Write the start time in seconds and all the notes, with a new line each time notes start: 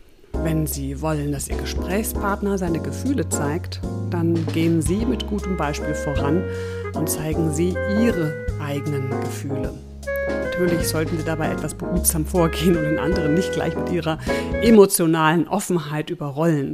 0.34 C#2 G#3 C4 D#4 F4, kick, open hi-hat
0.74 closed hi-hat
1.12 open hi-hat
1.37 D2
1.50 C#2 A3 C4 E4 F#4, kick, snare, open hi-hat
1.76 G#3 B3 D#4 F4, kick
1.90 closed hi-hat
2.15 G#3 B3 D#4 F4, kick, open hi-hat
2.29 open hi-hat
2.67 F#2 G#3 A#3 C#4 F4, kick, open hi-hat
3.06 closed hi-hat
3.31 G#3 A#3 C#4 F4, open hi-hat
3.45 open hi-hat
3.83 G#2 F#3 A#3 C4 F4, kick, open hi-hat
4.35 snare
4.48 snare
4.61 snare
4.86 kick, crash
5.00 C#2 G#3 A#3 D#4 F4, kick
5.38 G#4, closed hi-hat
5.63 open hi-hat
5.77 G#3 A#3 D#4 G#4, open hi-hat
5.81 C5
6.15 F#2 A#3 C4 C#4 E4 A#4, kick, open hi-hat
6.54 open hi-hat
6.84 G#4
6.94 A#3 C4 C#4 E4, closed hi-hat
6.98 F#4
7.18 muted upright bass stroke, open hi-hat
7.32 F2 A3 C4 D4 G4, kick, open hi-hat
7.71 closed hi-hat
7.75 C5
7.96 A3 C4 D4 G4
8.09 A2 B4, open hi-hat
8.48 G#2 G#4, kick, open hi-hat
8.75 G#4
8.86 closed hi-hat
9.11 A#3 C4 F4 F#4, open hi-hat
9.25 closed hi-hat
9.49 G#3 C4 D#4 G#4
9.64 C#2, kick, open hi-hat
10.03 closed hi-hat
10.07 C#5
10.27 G#3 C4 D#4 F4, snare
10.42 C5, open hi-hat
10.54 C2
10.66 G1 F#3 A#3 C4 F4, snare
10.80 G#1 A#4, kick, open hi-hat
10.94 snare
11.06 G#4, snare
11.19 closed hi-hat
11.44 F#3 A#3 C4 F4, open hi-hat
11.58 closed hi-hat
11.82 G#3 A#3 D#4 F4
11.96 C#2, kick, open hi-hat
12.35 G#4, closed hi-hat
12.60 open hi-hat
12.74 D#2 C5, open hi-hat
12.99 B4
13.12 E2 G#3 B3 D4 F#4, kick, open hi-hat
13.51 open hi-hat
13.75 G#3 B3 D4 F#4
13.89 closed hi-hat
14.13 B1
14.27 E2 A3 B3 C#4 E4 G#4 C#5, kick, snare, ride
14.52 C#5, kick
14.66 C#2, kick, hi-hat pedal, ride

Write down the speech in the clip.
Wenn Sie wollen, dass Ihr Gesprächspartner seine Gefühle zeigt, dann gehen Sie mit gutem Beispiel voran und zeigen Sie Ihre eigenen Gefühle. Natürlich sollten Sie dabei etwas behutsam vorgehen und den anderen nicht gleich mit Ihrer emotionalen Offenheit überrollen.